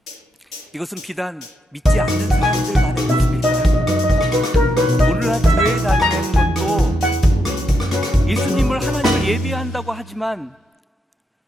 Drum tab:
HH |x---x---x---x---|x-xxx-xxx-xxx-xx|x-xxx-xxx-xxx-xx|x-xxx-xxx-xxx-xx|
SD |----------------|--r--rr---r-----|--r--rrr--r-----|--r--rr---r-----|
FT |----------------|----------------|----------------|----------------|
BD |----------------|o---o---o---o---|o---o---o---o---|o---o---o---o---|

HH |x-xxx-xxx-xxx-xx|o---------------|
SD |--r--rrr--r-----|o---------------|
FT |----------------|o---------------|
BD |o---o---o---o---|----------------|